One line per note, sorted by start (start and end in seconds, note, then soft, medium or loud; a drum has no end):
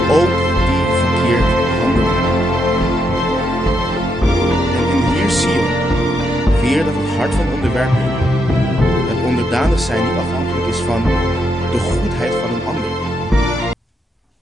0.00 4.18 F1 loud
0.00 0.53 F2 loud
0.00 4.18 F2 loud
0.00 4.18 A3 loud
0.00 4.22 C4 medium
0.00 0.29 F4 medium
0.00 0.29 A4 medium
0.00 3.90 C5 medium
0.00 0.29 A5 medium
0.29 0.57 A4 medium
0.29 0.57 C5 medium
0.29 0.57 C6 medium
0.56 0.85 F4 medium
0.56 0.84 A4 medium
0.56 0.86 A5 medium
0.56 taiko medium
0.83 1.11 A4 medium
0.83 1.10 C5 medium
0.83 1.12 C6 medium
0.83 taiko low-mid medium
1.12 1.41 F4 medium
1.12 1.40 A4 medium
1.12 1.42 A5 medium
1.40 1.69 A4 medium
1.40 1.69 C5 medium
1.40 1.69 C6 medium
1.40 taiko loud
1.68 1.97 F4 medium
1.68 1.97 A4 medium
1.68 1.97 A5 medium
1.96 2.23 A4 medium
1.96 2.23 C5 medium
1.96 2.23 C6 medium
1.96 taiko loud
2.24 2.53 F4 medium
2.24 2.53 A4 medium
2.24 2.53 A5 medium
2.53 2.81 A4 medium
2.53 2.82 C5 medium
2.53 2.82 C6 medium
2.80 3.09 F4 medium
2.80 3.10 A4 medium
2.80 3.09 A5 medium
2.80 taiko medium
3.09 3.36 A4 medium
3.09 3.36 C5 medium
3.09 3.36 C6 medium
3.09 taiko low-mid medium
3.36 3.66 F4 medium
3.36 3.67 A4 medium
3.36 3.65 A5 medium
3.66 3.94 A4 medium
3.66 3.95 C5 medium
3.66 3.94 C6 medium
3.66 taiko loud
3.92 4.22 F4 medium
3.92 4.21 A5 medium
3.97 4.24 A4 medium
4.21 6.44 F1 loud
4.21 6.44 F2 loud
4.21 5.03 F2 loud
4.21 7.46 A#3 medium
4.21 7.46 D4 medium
4.21 4.49 F4 medium
4.21 6.44 A#4 medium
4.21 4.49 A#4 medium
4.21 4.48 D6 medium
4.21 taiko loud
4.49 4.78 D4 medium
4.49 4.79 D5 medium
4.49 4.79 A#5 medium
4.49 taiko rim soft
4.77 5.07 F4 medium
4.77 5.07 A#4 medium
4.77 5.07 D6 medium
5.07 5.35 D4 medium
5.07 5.36 D5 medium
5.07 5.36 A#5 medium
5.07 taiko medium
5.33 5.60 F4 medium
5.33 5.62 A#4 medium
5.33 5.62 D6 medium
5.33 taiko low-mid medium
5.63 5.92 D4 medium
5.63 5.92 D5 medium
5.63 5.93 A#5 medium
5.91 6.19 F4 medium
5.91 6.20 A#4 medium
5.91 taiko medium
5.95 6.22 D6 medium
6.19 6.48 D4 medium
6.19 6.48 D5 medium
6.19 6.49 A#5 medium
6.19 taiko rim soft
6.47 7.61 G1 medium
6.47 7.61 G2 medium
6.47 6.75 A#3 medium
6.47 7.64 A4 medium
6.47 6.75 A#4 medium
6.47 6.76 A#5 medium
6.47 taiko loud
6.77 7.06 D4 medium
6.77 7.06 A4 medium
6.77 7.06 A5 medium
7.05 7.34 A#3 medium
7.05 7.35 A#4 medium
7.05 7.34 A#5 medium
7.34 7.64 D4 medium
7.34 7.64 A4 medium
7.34 7.64 A5 medium
7.34 taiko medium
7.62 8.59 C2 medium
7.62 8.58 C3 medium
7.62 7.69 C3 soft
7.62 8.49 C4 medium
7.62 8.51 E4 medium
7.62 8.50 G4 medium
7.62 7.90 G4 medium
7.62 7.91 C5 medium
7.62 7.91 E5 medium
7.62 taiko low-mid medium
7.71 7.78 C3 soft
7.79 7.86 C3 medium
7.87 7.93 C3 medium
7.92 8.00 C3 medium
7.92 8.21 E4 medium
7.92 8.22 E5 medium
7.92 8.22 G5 medium
7.92 taiko mid medium
8.02 8.08 C3 medium
8.09 8.16 C3 medium
8.17 8.23 C3 medium
8.17 8.49 G4 medium
8.21 8.32 C3 medium
8.21 8.51 C5 medium
8.21 8.51 E5 medium
8.21 taiko low-mid loud
8.33 8.38 C3 medium
8.40 8.46 C3 medium
8.48 8.54 C3 loud
8.48 8.79 E4 medium
8.48 8.80 G5 medium
8.48 taiko low loud
8.53 8.61 C3 loud
8.53 8.81 E5 medium
8.63 8.70 C3 loud
8.71 8.78 C3 loud
8.79 13.29 F1 medium
8.79 13.28 F2 medium
8.79 9.61 F2 loud
8.79 8.99 C4 medium
8.79 8.99 F4 medium
8.79 9.06 A4 medium
8.79 8.99 A4 medium
8.79 9.07 C5 medium
8.79 9.06 C6 medium
8.79 taiko loud
9.07 9.36 F4 medium
9.07 9.37 A4 medium
9.07 9.36 A5 medium
9.35 9.64 A4 medium
9.35 9.66 C5 medium
9.35 9.65 C6 medium
9.63 9.92 F4 medium
9.63 9.94 A4 medium
9.63 9.92 A5 medium
9.63 taiko medium
9.91 10.13 C4 medium
9.91 10.13 F4 medium
9.91 10.18 A4 medium
9.91 10.13 A4 medium
9.91 10.20 C5 medium
9.91 10.18 C6 medium
10.21 10.51 F4 medium
10.21 10.50 A4 medium
10.21 10.50 A5 medium
10.49 10.79 A4 medium
10.49 10.78 C5 medium
10.49 10.78 C6 medium
10.77 11.06 F4 medium
10.77 11.06 A4 medium
10.77 11.06 A5 medium
11.05 11.26 C4 medium
11.05 11.26 F4 medium
11.05 11.25 A4 medium
11.05 11.33 A4 medium
11.05 11.33 C5 medium
11.05 11.32 C6 medium
11.05 taiko loud
11.33 11.63 F4 medium
11.33 11.63 A4 medium
11.33 11.62 A5 medium
11.62 11.91 A4 medium
11.62 11.91 C5 medium
11.62 11.91 C6 medium
11.90 12.19 F4 medium
11.90 12.19 A4 medium
11.90 12.20 A5 medium
11.90 taiko medium
12.18 12.39 C4 medium
12.18 12.39 F4 medium
12.18 12.45 A4 medium
12.18 12.38 A4 medium
12.18 12.46 C5 medium
12.18 12.45 C6 medium
12.47 12.76 F4 medium
12.47 12.76 A4 medium
12.47 12.76 A5 medium
12.75 13.04 A4 medium
12.75 13.05 C5 medium
12.75 13.04 C6 medium
13.03 13.32 F4 medium
13.03 13.33 A4 medium
13.03 13.32 A5 medium
13.31 13.73 A#1 medium
13.31 13.73 A#2 medium
13.31 13.52 D4 medium
13.31 13.58 D4 medium
13.31 13.52 F4 medium
13.31 13.52 A#4 medium
13.31 13.59 D5 medium
13.31 13.58 D6 medium
13.31 taiko loud
13.59 13.73 F4 medium
13.59 13.73 F5 medium
13.59 13.73 A#5 medium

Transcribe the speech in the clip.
ook die verkeerd handelen. En, en hier zie je weer dat het hart van onderwerping, het onderdanig zijn, niet afhankelijk is van de goedheid van een ander.